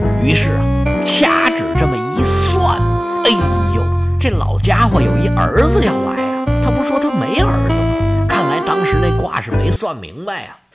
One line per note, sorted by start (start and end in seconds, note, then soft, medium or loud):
0.00 0.65 G#1 medium
0.00 0.26 F#3 medium
0.00 0.44 G#3 medium
0.00 0.26 B3 medium
0.00 0.27 E4 medium
0.05 0.27 G#4 medium
0.43 0.84 C#4 medium
0.65 0.91 B1 medium
0.85 1.23 D4 loud
0.94 1.17 F#3 medium
0.94 1.18 B3 medium
0.94 1.18 E4 medium
0.94 1.19 G#4 medium
1.26 1.71 E4 loud
1.74 1.85 C2 medium
1.74 2.20 F#4 loud
2.16 2.70 F1 medium
2.16 3.16 G3 medium
2.16 3.16 C4 medium
2.16 3.17 F4 medium
2.16 2.50 G4 loud
2.16 3.17 A4 medium
2.49 4.32 F4 medium
2.79 2.94 A1 medium
3.38 4.28 F1 medium
3.38 3.62 G3 medium
3.38 3.63 C4 medium
3.38 3.63 F4 medium
3.38 3.64 G4 medium
4.32 4.58 G1 medium
4.63 4.89 A1 medium
4.91 5.45 A#1 loud
4.91 5.15 G3 medium
4.91 5.16 C4 medium
4.91 5.51 D4 medium
4.91 5.16 F4 medium
4.91 5.17 A4 medium
5.55 5.81 C2 medium
5.55 5.84 A#3 medium
5.83 6.07 G3 medium
5.83 6.08 C4 soft
5.83 6.14 C4 medium
5.83 6.08 F4 medium
5.83 6.09 G4 medium
6.17 6.45 C4 medium
6.46 6.73 A#1 medium
6.46 7.10 D4 loud
7.08 7.40 C4 medium
7.38 7.90 A1 loud
7.38 7.69 C#4 medium
7.69 8.26 E4 medium
8.00 8.25 G1 medium
8.29 8.74 A#3 medium
8.29 8.75 C#4 medium
8.29 8.64 F4 loud
8.29 8.76 G4 medium
8.29 8.75 E5 medium
8.63 9.23 G4 loud
8.92 9.17 A1 medium
9.51 9.76 G1 medium
9.51 9.76 A3 medium
9.51 9.76 D4 medium
9.51 9.76 G4 medium
9.51 9.76 B4 medium